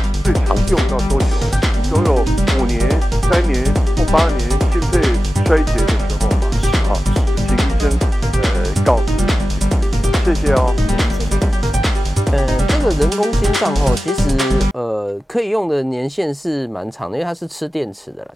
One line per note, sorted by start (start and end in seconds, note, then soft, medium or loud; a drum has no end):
0.04 0.07 G3 medium
0.04 closed hi-hat medium
0.04 shaker soft
0.14 0.21 G1 medium
0.14 open hi-hat loud
0.25 0.32 G1 medium
0.25 0.29 G3 medium
0.25 closed hi-hat medium
0.25 mid tom medium
0.25 shaker medium
0.35 kick loud
0.35 snare loud
0.35 closed hi-hat medium
0.35 open hi-hat medium
0.35 shaker medium
0.46 0.49 G4 medium
0.46 snare loud
0.46 closed hi-hat medium
0.46 open hi-hat medium
0.46 shaker soft
0.56 0.64 D1 medium
0.56 0.61 G3 medium
0.56 snare loud
0.56 mid tom medium
0.56 open hi-hat loud
0.56 open hi-hat medium
0.67 0.74 D1 medium
0.67 closed hi-hat medium
0.67 shaker medium
0.77 0.84 G4 loud
0.77 kick loud
0.77 snare loud
0.77 clap loud
0.77 closed hi-hat medium
0.77 shaker medium
0.89 0.96 G1 medium
0.89 0.93 G3 loud
0.89 closed hi-hat medium
0.89 shaker soft
0.99 1.06 G1 loud
0.99 1.05 G3 loud
0.99 closed hi-hat medium
0.99 open hi-hat loud
1.09 1.17 G1 medium
1.09 snare soft
1.09 closed hi-hat medium
1.09 shaker medium
1.20 1.23 G3 loud
1.20 kick loud
1.20 closed hi-hat medium
1.20 crash medium
1.20 ride medium
1.20 shaker medium
1.31 1.34 G4 medium
1.31 closed hi-hat medium
1.31 shaker soft
1.41 1.49 G1 medium
1.41 1.44 A#3 medium
1.41 closed hi-hat medium
1.41 mid tom medium
1.41 open hi-hat loud
1.53 1.59 G1 medium
1.53 1.58 G4 medium
1.53 closed hi-hat medium
1.53 mid tom medium
1.53 shaker medium
1.62 kick loud
1.62 snare loud
1.62 clap loud
1.62 closed hi-hat medium
1.62 open hi-hat medium
1.62 ride medium
1.62 shaker medium
1.74 1.78 G3 medium
1.74 closed hi-hat medium
1.74 shaker soft
1.84 1.91 G1 medium
1.84 closed hi-hat medium
1.84 open hi-hat loud
1.95 2.02 G2 medium
1.95 1.99 G3 medium
1.95 closed hi-hat medium
1.95 mid tom medium
1.95 shaker medium
2.05 kick loud
2.05 closed hi-hat medium
2.05 ride medium
2.05 shaker soft
2.16 2.19 G4 medium
2.16 closed hi-hat medium
2.16 shaker soft
2.26 2.34 F1 loud
2.26 2.31 D#4 loud
2.26 closed hi-hat medium
2.26 mid tom medium
2.26 open hi-hat loud
2.38 2.44 F1 medium
2.38 2.43 G3 loud
2.38 closed hi-hat medium
2.38 closed hi-hat soft
2.38 shaker medium
2.48 kick loud
2.48 snare loud
2.48 clap loud
2.48 closed hi-hat medium
2.48 ride medium
2.48 shaker medium
2.58 2.66 G1 medium
2.58 2.63 G3 medium
2.58 snare soft
2.58 closed hi-hat medium
2.58 shaker soft
2.69 2.77 G1 loud
2.69 closed hi-hat medium
2.69 open hi-hat loud
2.80 2.87 G1 medium
2.80 2.84 G3 medium
2.80 closed hi-hat soft
2.80 closed hi-hat medium
2.80 shaker medium
2.90 2.93 G3 loud
2.90 kick loud
2.90 closed hi-hat medium
2.90 ride medium
2.90 shaker soft
3.01 3.04 G4 medium
3.01 closed hi-hat medium
3.01 closed hi-hat soft
3.01 shaker soft
3.12 3.19 F1 medium
3.12 3.14 A#3 medium
3.12 closed hi-hat medium
3.12 mid tom medium
3.12 open hi-hat loud
3.23 3.30 F1 medium
3.23 3.29 G4 medium
3.23 closed hi-hat medium
3.23 mid tom medium
3.23 shaker medium
3.32 kick loud
3.32 snare loud
3.32 clap loud
3.32 closed hi-hat medium
3.32 ride medium
3.32 shaker medium
3.44 3.48 G3 medium
3.44 closed hi-hat medium
3.44 shaker soft
3.54 3.62 G1 medium
3.54 closed hi-hat medium
3.54 open hi-hat loud
3.65 3.72 G1 medium
3.65 3.69 G3 medium
3.65 closed hi-hat medium
3.65 closed hi-hat soft
3.65 mid tom medium
3.65 shaker medium
3.76 kick loud
3.76 closed hi-hat medium
3.76 ride medium
3.76 shaker medium
3.87 3.89 G4 medium
3.87 closed hi-hat medium
3.87 shaker soft
3.97 4.04 D1 medium
3.97 4.01 D#4 loud
3.97 closed hi-hat medium
3.97 mid tom medium
3.97 open hi-hat loud
4.08 4.15 D1 medium
4.08 4.14 G3 loud
4.08 closed hi-hat medium
4.08 shaker medium
4.18 kick loud
4.18 snare loud
4.18 clap loud
4.18 closed hi-hat medium
4.18 ride medium
4.18 shaker medium
4.29 4.36 G1 medium
4.29 4.33 G3 medium
4.29 closed hi-hat medium
4.29 shaker soft
4.39 4.47 G1 loud
4.39 closed hi-hat medium
4.39 open hi-hat loud
4.50 4.57 G1 medium
4.50 4.54 G3 medium
4.50 snare soft
4.50 closed hi-hat medium
4.50 shaker medium
4.61 4.63 G3 loud
4.61 kick loud
4.61 closed hi-hat medium
4.61 ride medium
4.61 shaker medium
4.72 4.74 G4 medium
4.72 closed hi-hat medium
4.72 shaker soft
4.82 4.89 G1 medium
4.82 4.84 A#3 medium
4.82 closed hi-hat medium
4.82 mid tom loud
4.82 open hi-hat loud
4.93 5.00 G1 medium
4.93 4.99 G4 medium
4.93 closed hi-hat medium
4.93 mid tom loud
4.93 shaker medium
5.03 kick loud
5.03 snare loud
5.03 clap loud
5.03 closed hi-hat medium
5.03 open hi-hat medium
5.03 ride medium
5.03 shaker medium
5.14 5.18 G3 medium
5.14 closed hi-hat medium
5.14 shaker soft
5.25 5.32 G1 medium
5.25 closed hi-hat medium
5.25 open hi-hat loud
5.36 5.42 G2 medium
5.36 5.39 G3 medium
5.36 closed hi-hat medium
5.36 mid tom medium
5.36 shaker medium
5.46 kick loud
5.46 closed hi-hat medium
5.46 ride medium
5.46 shaker medium
5.57 5.59 G4 medium
5.57 closed hi-hat medium
5.57 shaker soft
5.67 5.74 F1 medium
5.67 5.71 D#4 loud
5.67 closed hi-hat medium
5.67 mid tom medium
5.67 open hi-hat loud
5.78 5.85 F1 medium
5.78 5.84 G3 loud
5.78 closed hi-hat medium
5.78 closed hi-hat soft
5.78 shaker medium
5.88 kick loud
5.88 snare loud
5.88 clap loud
5.88 closed hi-hat medium
5.88 ride medium
5.88 shaker medium
5.99 6.06 G1 medium
5.99 6.03 G3 medium
5.99 snare soft
5.99 closed hi-hat medium
5.99 shaker soft
6.10 6.17 G1 loud
6.10 closed hi-hat medium
6.10 open hi-hat loud
6.20 6.28 G1 medium
6.20 6.25 G3 medium
6.20 closed hi-hat soft
6.20 closed hi-hat medium
6.20 shaker medium
6.31 6.33 G3 loud
6.31 kick loud
6.31 closed hi-hat loud
6.31 closed hi-hat medium
6.31 ride medium
6.31 shaker medium
6.42 6.44 G4 medium
6.42 closed hi-hat soft
6.42 closed hi-hat medium
6.42 shaker soft
6.52 6.60 F1 medium
6.52 6.55 A#3 medium
6.52 closed hi-hat medium
6.52 mid tom loud
6.52 open hi-hat loud
6.63 6.70 F1 medium
6.63 6.69 G4 medium
6.63 closed hi-hat medium
6.63 mid tom loud
6.63 shaker medium
6.73 kick loud
6.73 snare loud
6.73 clap loud
6.73 closed hi-hat medium
6.73 ride medium
6.73 shaker medium
6.84 6.88 G3 medium
6.84 closed hi-hat medium
6.84 shaker soft
6.94 7.02 G1 medium
6.94 closed hi-hat medium
6.94 open hi-hat loud
7.05 7.13 G1 medium
7.05 7.10 G3 medium
7.05 closed hi-hat soft
7.05 closed hi-hat medium
7.05 mid tom medium
7.05 shaker medium
7.16 kick loud
7.16 closed hi-hat medium
7.16 ride medium
7.16 shaker medium
7.27 7.29 G4 medium
7.27 closed hi-hat medium
7.27 shaker soft
7.37 7.45 G1 loud
7.37 7.41 G3 medium
7.37 closed hi-hat medium
7.37 mid tom medium
7.37 open hi-hat loud
7.48 7.55 G1 medium
7.48 7.51 G3 loud
7.48 closed hi-hat medium
7.48 shaker medium
7.58 7.61 G3 loud
7.58 kick loud
7.58 snare loud
7.58 clap loud
7.58 closed hi-hat medium
7.58 ride medium
7.58 shaker medium
7.70 7.76 A#1 medium
7.70 7.72 A#3 medium
7.70 closed hi-hat medium
7.70 shaker soft
7.80 7.87 A#1 loud
7.80 7.82 G#3 loud
7.80 closed hi-hat medium
7.80 open hi-hat loud
7.91 7.98 A#1 medium
7.91 snare soft
7.91 closed hi-hat medium
7.91 shaker medium
8.01 8.04 G3 loud
8.01 kick loud
8.01 closed hi-hat medium
8.01 ride medium
8.01 shaker medium
8.12 8.14 G4 medium
8.12 closed hi-hat medium
8.12 shaker soft
8.22 8.30 G1 medium
8.22 8.25 A#3 medium
8.22 closed hi-hat medium
8.22 mid tom loud
8.22 open hi-hat loud
8.33 8.40 G1 medium
8.33 8.39 G4 medium
8.33 closed hi-hat medium
8.33 mid tom loud
8.33 shaker medium
8.44 kick loud
8.44 snare loud
8.44 clap loud
8.44 closed hi-hat medium
8.44 open hi-hat medium
8.44 ride medium
8.44 shaker medium
8.55 8.59 G3 medium
8.55 closed hi-hat medium
8.55 shaker soft
8.65 8.72 G1 medium
8.65 closed hi-hat medium
8.65 open hi-hat loud
8.76 8.83 G2 medium
8.76 8.80 G3 medium
8.76 closed hi-hat medium
8.76 mid tom medium
8.76 shaker medium
8.86 kick loud
8.86 closed hi-hat medium
8.86 ride medium
8.86 shaker medium
8.97 9.00 G4 medium
8.97 closed hi-hat medium
8.97 shaker soft
9.07 9.15 F1 loud
9.07 9.12 D#4 loud
9.07 closed hi-hat medium
9.07 mid tom medium
9.07 open hi-hat loud
9.19 9.25 F1 medium
9.19 9.24 G3 loud
9.19 closed hi-hat medium
9.19 closed hi-hat soft
9.19 shaker medium
9.28 kick loud
9.28 snare loud
9.28 clap loud
9.28 closed hi-hat medium
9.28 ride medium
9.28 shaker medium
9.40 9.47 G1 medium
9.40 9.44 G3 medium
9.40 snare medium
9.40 closed hi-hat medium
9.40 shaker soft
9.50 9.57 G1 loud
9.50 closed hi-hat medium
9.50 open hi-hat loud
9.61 9.68 G1 medium
9.61 9.65 G3 medium
9.61 closed hi-hat soft
9.61 closed hi-hat medium
9.61 shaker medium
9.71 9.74 G3 loud
9.71 kick loud
9.71 closed hi-hat medium
9.71 ride medium
9.71 shaker medium
9.82 9.85 G4 medium
9.82 closed hi-hat soft
9.82 closed hi-hat medium
9.82 shaker soft
9.92 10.00 F1 medium
9.92 9.95 A#3 medium
9.92 closed hi-hat medium
9.92 mid tom medium
9.92 open hi-hat loud
10.04 10.10 F1 medium
10.04 10.09 G4 medium
10.04 closed hi-hat medium
10.04 mid tom loud
10.04 shaker medium
10.14 kick loud
10.14 snare loud
10.14 clap loud
10.14 closed hi-hat medium
10.14 closed hi-hat loud
10.14 ride medium
10.14 shaker medium
10.25 10.29 G3 medium
10.25 closed hi-hat soft
10.25 shaker soft
10.35 10.42 G1 medium
10.35 closed hi-hat medium
10.35 open hi-hat loud
10.46 10.53 G1 medium
10.46 10.50 G3 medium
10.46 closed hi-hat soft
10.46 mid tom medium
10.46 shaker medium
10.57 kick loud
10.57 closed hi-hat medium
10.57 ride medium
10.57 shaker medium
10.68 10.70 G4 medium
10.68 closed hi-hat medium
10.68 shaker soft
10.78 10.85 D1 medium
10.78 10.82 D#4 loud
10.78 closed hi-hat medium
10.78 mid tom medium
10.78 open hi-hat loud
10.89 10.96 D1 medium
10.89 10.95 G3 loud
10.89 closed hi-hat soft
10.89 shaker medium
10.99 kick loud
10.99 snare loud
10.99 clap loud
10.99 closed hi-hat medium
10.99 ride medium
10.99 shaker medium
11.10 11.17 G1 medium
11.10 11.14 G3 medium
11.10 closed hi-hat medium
11.10 shaker soft
11.20 11.28 G1 loud
11.20 closed hi-hat medium
11.20 open hi-hat loud
11.31 11.38 G1 medium
11.31 11.35 G3 medium
11.31 snare soft
11.31 closed hi-hat medium
11.31 shaker medium
11.42 11.44 G3 loud
11.42 kick loud
11.42 closed hi-hat medium
11.42 ride medium
11.42 shaker medium
11.53 11.55 G4 medium
11.53 closed hi-hat medium
11.53 shaker soft
11.63 11.70 G1 medium
11.63 11.65 A#3 medium
11.63 closed hi-hat medium
11.63 mid tom medium
11.63 open hi-hat loud
11.74 11.81 G1 medium
11.74 11.80 G4 medium
11.74 closed hi-hat medium
11.74 mid tom medium
11.74 shaker medium
11.84 kick loud
11.84 snare loud
11.84 clap loud
11.84 closed hi-hat medium
11.84 open hi-hat medium
11.84 ride medium
11.84 shaker medium
11.95 11.99 G3 medium
11.95 closed hi-hat medium
11.95 shaker soft
12.05 12.13 G1 medium
12.05 closed hi-hat medium
12.05 open hi-hat loud
12.16 12.23 G2 medium
12.16 12.20 G3 medium
12.16 closed hi-hat medium
12.16 mid tom medium
12.16 shaker medium
12.27 kick loud
12.27 closed hi-hat medium
12.27 ride medium
12.27 shaker medium
12.38 12.40 G4 medium
12.38 closed hi-hat medium
12.38 shaker soft
12.48 12.55 F1 medium
12.48 12.52 D#4 loud
12.48 closed hi-hat medium
12.48 mid tom medium
12.48 open hi-hat loud
12.59 12.66 F1 medium
12.59 12.65 G3 loud
12.59 closed hi-hat medium
12.59 closed hi-hat soft
12.59 shaker medium
12.69 kick loud
12.69 snare loud
12.69 clap loud
12.69 closed hi-hat medium
12.69 ride medium
12.69 shaker medium
12.80 12.87 G1 medium
12.80 12.84 G3 medium
12.80 snare soft
12.80 closed hi-hat medium
12.80 shaker soft
12.91 12.98 G1 loud
12.91 closed hi-hat medium
12.91 open hi-hat loud
13.02 13.08 G1 medium
13.02 13.05 G3 medium
13.02 closed hi-hat medium
13.02 closed hi-hat soft
13.02 shaker medium
13.12 13.14 G3 loud
13.12 closed hi-hat loud
13.12 closed hi-hat medium
13.12 ride medium
13.12 shaker medium
13.22 13.25 G4 medium
13.22 closed hi-hat soft
13.22 closed hi-hat medium
13.22 shaker soft
13.33 13.40 F1 medium
13.33 13.36 A#3 medium
13.33 closed hi-hat medium
13.33 mid tom medium
13.33 open hi-hat loud
13.44 13.51 F1 medium
13.44 13.50 G4 medium
13.44 clap soft
13.44 closed hi-hat medium
13.44 mid tom medium
13.44 shaker medium
13.54 snare loud
13.54 clap loud
13.54 closed hi-hat medium
13.54 ride medium
13.54 shaker medium
13.65 13.69 G3 medium
13.65 closed hi-hat medium
13.65 shaker soft
13.76 13.83 G1 medium
13.76 snare loud
13.76 open hi-hat loud
13.76 open hi-hat medium
13.81 snare medium
13.81 open hi-hat medium
13.86 13.93 G1 medium
13.86 13.90 G3 medium
13.86 snare medium
13.86 closed hi-hat medium
13.86 mid tom medium
13.86 open hi-hat medium
13.86 shaker medium
13.91 snare medium
13.91 open hi-hat medium
13.97 closed hi-hat medium
13.97 ride medium
13.97 shaker medium
14.08 14.10 G4 medium
14.08 closed hi-hat medium
14.08 shaker soft
14.18 14.25 D1 loud
14.18 14.22 G3 medium
14.18 closed hi-hat medium
14.18 mid tom medium
14.18 open hi-hat loud
14.29 14.36 D1 medium
14.29 closed hi-hat medium
14.29 shaker medium
14.39 14.46 G4 loud
14.39 snare loud
14.39 clap loud
14.39 closed hi-hat medium
14.39 ride medium
14.39 shaker medium
14.50 14.57 G1 medium
14.50 14.54 G3 loud
14.50 closed hi-hat medium
14.50 shaker soft
14.61 14.68 G1 loud
14.61 14.67 G3 loud
14.61 closed hi-hat medium
14.61 open hi-hat loud